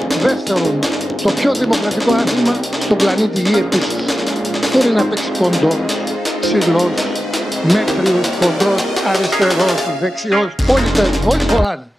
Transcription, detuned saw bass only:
0.00 0.36 F1 loud
0.74 1.72 G1 medium
1.73 1.89 F1 loud
1.91 3.25 C2 loud
3.63 4.61 A#1 loud
4.62 4.79 A#1 medium
4.81 6.15 F1 loud
6.52 7.50 G1 loud
7.51 7.68 F1 loud
7.70 9.04 C2 loud
9.41 9.86 A#1 loud
10.59 11.65 F1 loud

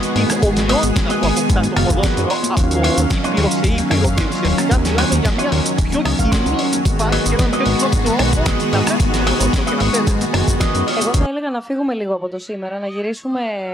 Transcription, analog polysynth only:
0.00 0.39 D#3 medium
0.00 0.39 G#3 medium
0.00 0.39 B3 medium
0.00 0.40 F#4 loud
0.41 1.73 D#3 medium
0.41 1.73 G#3 medium
0.41 1.73 B3 medium
0.41 1.74 F#4 medium
1.76 2.28 D#3 medium
1.76 2.28 G#3 medium
1.76 2.29 B3 medium
1.76 2.29 F#4 loud
2.56 3.87 D#3 medium
2.56 3.87 F#3 medium
2.56 3.88 C#4 medium
2.56 3.88 F5 medium
3.90 4.67 D#3 medium
3.90 4.68 F#3 medium
3.90 4.68 C#4 medium
3.90 4.68 F5 loud
4.70 6.01 D#3 medium
4.70 6.02 F#3 medium
4.70 6.02 C#4 medium
6.04 6.82 D#3 medium
6.04 6.82 F#3 medium
6.04 6.83 C#4 medium
6.85 8.16 D#3 medium
6.85 8.16 G#3 medium
6.85 8.17 B3 medium
6.85 8.17 F#4 medium
8.18 8.96 D#3 medium
8.18 8.96 G#3 medium
8.18 8.97 B3 medium
8.18 8.97 F#4 loud
8.99 10.30 D#3 medium
8.99 10.30 G#3 medium
8.99 10.31 B3 medium
8.99 10.31 F#4 loud
10.33 10.85 D#3 medium
10.33 10.85 G#3 medium
10.33 10.86 B3 medium
10.33 10.86 F#4 medium
11.13 11.26 D#3 medium
11.13 11.26 F#3 medium
11.13 11.26 C#4 medium
11.13 11.26 F5 medium

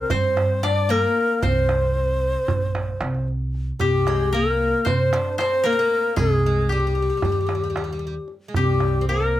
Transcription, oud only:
0.10 0.63 C4 medium
0.63 0.91 D4 medium
0.89 1.44 A#3 medium
1.42 3.23 C4 medium
3.80 4.04 G3 medium
4.08 4.34 G#3 medium
4.34 4.88 A#3 medium
4.87 5.13 C4 medium
5.13 5.40 D4 medium
5.41 5.67 C4 medium
5.65 5.73 A#3 medium
5.73 5.79 C4 medium
5.79 6.19 A#3 medium
6.19 6.45 G#3 medium
6.46 6.72 G#3 medium
6.72 6.79 G3 medium
6.80 6.86 G3 soft
6.87 6.93 G3 soft
6.95 7.01 G3 soft
7.02 7.09 G3 soft
7.10 7.16 G3 soft
7.17 7.24 G3 soft
7.25 7.31 G3 soft
7.32 7.38 G3 soft
7.41 7.45 G3 soft
7.47 7.53 G3 soft
7.55 7.61 G3 soft
7.64 7.69 G3 soft
7.70 7.76 G3 soft
7.77 7.83 G3 soft
7.84 7.91 G3 soft
7.92 7.98 G3 soft
7.99 8.06 G3 soft
8.07 8.14 G3 soft
8.48 8.55 G#3 soft
8.56 9.03 G3 medium
9.01 9.08 C4 medium
9.09 9.39 A#3 medium

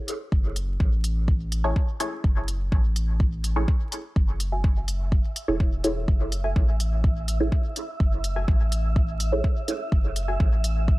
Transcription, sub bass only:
0.32 0.77 F#1 loud
0.80 1.73 A1 medium
2.24 2.69 F#1 medium
2.72 3.65 A1 medium
4.16 5.21 F#1 medium
5.48 6.05 E1 loud
6.08 6.53 F#1 medium
6.56 7.49 A1 medium
8.00 8.45 F#1 medium
8.48 9.41 A1 medium
9.92 10.37 F#1 loud
10.40 10.98 A1 medium

